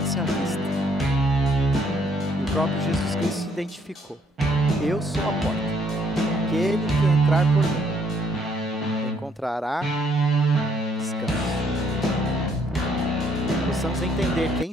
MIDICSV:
0, 0, Header, 1, 4, 480
1, 0, Start_track
1, 0, Tempo, 734394
1, 1622, Time_signature, 4, 2, 24, 8
1, 9560, End_track
2, 0, Start_track
2, 0, Title_t, "Distorted electric guitar"
2, 0, Program_c, 0, 30
2, 0, Note_on_c, 0, 43, 99
2, 160, Note_off_c, 0, 43, 0
2, 168, Note_on_c, 0, 43, 98
2, 650, Note_off_c, 0, 43, 0
2, 652, Note_on_c, 0, 49, 104
2, 1131, Note_off_c, 0, 49, 0
2, 1133, Note_on_c, 0, 43, 109
2, 1612, Note_off_c, 0, 43, 0
2, 1618, Note_on_c, 0, 43, 104
2, 1909, Note_off_c, 0, 43, 0
2, 1917, Note_on_c, 0, 43, 99
2, 2092, Note_off_c, 0, 43, 0
2, 2877, Note_on_c, 0, 50, 119
2, 3053, Note_off_c, 0, 50, 0
2, 3066, Note_on_c, 0, 43, 80
2, 3306, Note_off_c, 0, 43, 0
2, 3367, Note_on_c, 0, 43, 95
2, 3538, Note_off_c, 0, 43, 0
2, 3545, Note_on_c, 0, 45, 102
2, 4018, Note_off_c, 0, 45, 0
2, 4026, Note_on_c, 0, 45, 110
2, 4495, Note_on_c, 0, 50, 111
2, 4499, Note_off_c, 0, 45, 0
2, 4973, Note_off_c, 0, 50, 0
2, 4976, Note_on_c, 0, 45, 109
2, 5444, Note_off_c, 0, 45, 0
2, 5452, Note_on_c, 0, 45, 108
2, 5750, Note_off_c, 0, 45, 0
2, 5764, Note_on_c, 0, 45, 102
2, 5937, Note_off_c, 0, 45, 0
2, 6416, Note_on_c, 0, 50, 100
2, 6894, Note_off_c, 0, 50, 0
2, 6896, Note_on_c, 0, 45, 108
2, 7373, Note_off_c, 0, 45, 0
2, 7377, Note_on_c, 0, 35, 110
2, 7853, Note_off_c, 0, 35, 0
2, 7856, Note_on_c, 0, 36, 107
2, 8152, Note_off_c, 0, 36, 0
2, 8155, Note_on_c, 0, 35, 72
2, 8301, Note_off_c, 0, 35, 0
2, 8329, Note_on_c, 0, 35, 113
2, 8809, Note_off_c, 0, 35, 0
2, 8820, Note_on_c, 0, 36, 120
2, 9285, Note_off_c, 0, 36, 0
2, 9287, Note_on_c, 0, 35, 105
2, 9560, Note_off_c, 0, 35, 0
2, 9560, End_track
3, 0, Start_track
3, 0, Title_t, "Fingered electric bass"
3, 0, Program_c, 1, 33
3, 0, Note_on_c, 1, 31, 101
3, 154, Note_off_c, 1, 31, 0
3, 184, Note_on_c, 1, 31, 90
3, 637, Note_off_c, 1, 31, 0
3, 657, Note_on_c, 1, 37, 90
3, 1113, Note_off_c, 1, 37, 0
3, 1140, Note_on_c, 1, 31, 101
3, 1594, Note_off_c, 1, 31, 0
3, 1619, Note_on_c, 1, 31, 95
3, 1901, Note_off_c, 1, 31, 0
3, 1919, Note_on_c, 1, 31, 97
3, 2086, Note_off_c, 1, 31, 0
3, 2885, Note_on_c, 1, 38, 93
3, 3050, Note_off_c, 1, 38, 0
3, 3063, Note_on_c, 1, 31, 83
3, 3343, Note_off_c, 1, 31, 0
3, 3364, Note_on_c, 1, 31, 98
3, 3529, Note_off_c, 1, 31, 0
3, 3546, Note_on_c, 1, 33, 101
3, 3997, Note_off_c, 1, 33, 0
3, 4027, Note_on_c, 1, 33, 85
3, 4478, Note_off_c, 1, 33, 0
3, 4506, Note_on_c, 1, 38, 96
3, 4958, Note_off_c, 1, 38, 0
3, 4989, Note_on_c, 1, 33, 96
3, 5439, Note_off_c, 1, 33, 0
3, 7376, Note_on_c, 1, 23, 98
3, 7833, Note_off_c, 1, 23, 0
3, 7863, Note_on_c, 1, 24, 85
3, 8144, Note_off_c, 1, 24, 0
3, 8166, Note_on_c, 1, 23, 75
3, 8330, Note_off_c, 1, 23, 0
3, 8335, Note_on_c, 1, 23, 90
3, 8792, Note_off_c, 1, 23, 0
3, 8824, Note_on_c, 1, 24, 108
3, 9276, Note_off_c, 1, 24, 0
3, 9296, Note_on_c, 1, 23, 102
3, 9560, Note_off_c, 1, 23, 0
3, 9560, End_track
4, 0, Start_track
4, 0, Title_t, "Drums"
4, 2, Note_on_c, 9, 42, 60
4, 67, Note_off_c, 9, 42, 0
4, 177, Note_on_c, 9, 42, 91
4, 186, Note_on_c, 9, 38, 108
4, 242, Note_off_c, 9, 42, 0
4, 251, Note_off_c, 9, 38, 0
4, 472, Note_on_c, 9, 42, 65
4, 537, Note_off_c, 9, 42, 0
4, 653, Note_on_c, 9, 42, 90
4, 654, Note_on_c, 9, 36, 101
4, 718, Note_off_c, 9, 42, 0
4, 720, Note_off_c, 9, 36, 0
4, 954, Note_on_c, 9, 42, 72
4, 1020, Note_off_c, 9, 42, 0
4, 1132, Note_on_c, 9, 42, 93
4, 1141, Note_on_c, 9, 38, 102
4, 1197, Note_off_c, 9, 42, 0
4, 1206, Note_off_c, 9, 38, 0
4, 1440, Note_on_c, 9, 42, 73
4, 1506, Note_off_c, 9, 42, 0
4, 1616, Note_on_c, 9, 36, 111
4, 1617, Note_on_c, 9, 42, 100
4, 1682, Note_off_c, 9, 36, 0
4, 1682, Note_off_c, 9, 42, 0
4, 1919, Note_on_c, 9, 36, 104
4, 1922, Note_on_c, 9, 42, 75
4, 1985, Note_off_c, 9, 36, 0
4, 1987, Note_off_c, 9, 42, 0
4, 2103, Note_on_c, 9, 42, 101
4, 2112, Note_on_c, 9, 38, 103
4, 2168, Note_off_c, 9, 42, 0
4, 2177, Note_off_c, 9, 38, 0
4, 2267, Note_on_c, 9, 38, 34
4, 2333, Note_off_c, 9, 38, 0
4, 2407, Note_on_c, 9, 42, 69
4, 2472, Note_off_c, 9, 42, 0
4, 2584, Note_on_c, 9, 42, 94
4, 2650, Note_off_c, 9, 42, 0
4, 2883, Note_on_c, 9, 36, 104
4, 2888, Note_on_c, 9, 42, 74
4, 2949, Note_off_c, 9, 36, 0
4, 2953, Note_off_c, 9, 42, 0
4, 3062, Note_on_c, 9, 42, 88
4, 3071, Note_on_c, 9, 38, 95
4, 3128, Note_off_c, 9, 42, 0
4, 3137, Note_off_c, 9, 38, 0
4, 3364, Note_on_c, 9, 36, 102
4, 3368, Note_on_c, 9, 42, 73
4, 3429, Note_off_c, 9, 36, 0
4, 3434, Note_off_c, 9, 42, 0
4, 3542, Note_on_c, 9, 36, 113
4, 3547, Note_on_c, 9, 42, 91
4, 3608, Note_off_c, 9, 36, 0
4, 3612, Note_off_c, 9, 42, 0
4, 3850, Note_on_c, 9, 42, 69
4, 3915, Note_off_c, 9, 42, 0
4, 4025, Note_on_c, 9, 42, 89
4, 4035, Note_on_c, 9, 38, 109
4, 4091, Note_off_c, 9, 42, 0
4, 4100, Note_off_c, 9, 38, 0
4, 4329, Note_on_c, 9, 42, 69
4, 4395, Note_off_c, 9, 42, 0
4, 4504, Note_on_c, 9, 36, 105
4, 4506, Note_on_c, 9, 42, 97
4, 4570, Note_off_c, 9, 36, 0
4, 4572, Note_off_c, 9, 42, 0
4, 4809, Note_on_c, 9, 42, 71
4, 4874, Note_off_c, 9, 42, 0
4, 4983, Note_on_c, 9, 42, 97
4, 4992, Note_on_c, 9, 38, 101
4, 5048, Note_off_c, 9, 42, 0
4, 5057, Note_off_c, 9, 38, 0
4, 5292, Note_on_c, 9, 42, 73
4, 5357, Note_off_c, 9, 42, 0
4, 7373, Note_on_c, 9, 49, 122
4, 7375, Note_on_c, 9, 36, 108
4, 7438, Note_off_c, 9, 49, 0
4, 7440, Note_off_c, 9, 36, 0
4, 7681, Note_on_c, 9, 42, 72
4, 7690, Note_on_c, 9, 38, 31
4, 7747, Note_off_c, 9, 42, 0
4, 7756, Note_off_c, 9, 38, 0
4, 7768, Note_on_c, 9, 42, 51
4, 7834, Note_off_c, 9, 42, 0
4, 7856, Note_on_c, 9, 42, 98
4, 7866, Note_on_c, 9, 38, 123
4, 7922, Note_off_c, 9, 42, 0
4, 7931, Note_off_c, 9, 38, 0
4, 8010, Note_on_c, 9, 42, 46
4, 8075, Note_off_c, 9, 42, 0
4, 8158, Note_on_c, 9, 42, 72
4, 8223, Note_off_c, 9, 42, 0
4, 8335, Note_on_c, 9, 42, 105
4, 8336, Note_on_c, 9, 36, 112
4, 8401, Note_off_c, 9, 36, 0
4, 8401, Note_off_c, 9, 42, 0
4, 8482, Note_on_c, 9, 42, 49
4, 8547, Note_off_c, 9, 42, 0
4, 8630, Note_on_c, 9, 42, 83
4, 8695, Note_off_c, 9, 42, 0
4, 8727, Note_on_c, 9, 42, 49
4, 8792, Note_off_c, 9, 42, 0
4, 8810, Note_on_c, 9, 42, 98
4, 8819, Note_on_c, 9, 38, 105
4, 8875, Note_off_c, 9, 42, 0
4, 8884, Note_off_c, 9, 38, 0
4, 8966, Note_on_c, 9, 42, 52
4, 9032, Note_off_c, 9, 42, 0
4, 9113, Note_on_c, 9, 42, 88
4, 9178, Note_off_c, 9, 42, 0
4, 9207, Note_on_c, 9, 42, 50
4, 9272, Note_off_c, 9, 42, 0
4, 9295, Note_on_c, 9, 42, 103
4, 9296, Note_on_c, 9, 36, 110
4, 9360, Note_off_c, 9, 42, 0
4, 9362, Note_off_c, 9, 36, 0
4, 9447, Note_on_c, 9, 42, 50
4, 9512, Note_off_c, 9, 42, 0
4, 9560, End_track
0, 0, End_of_file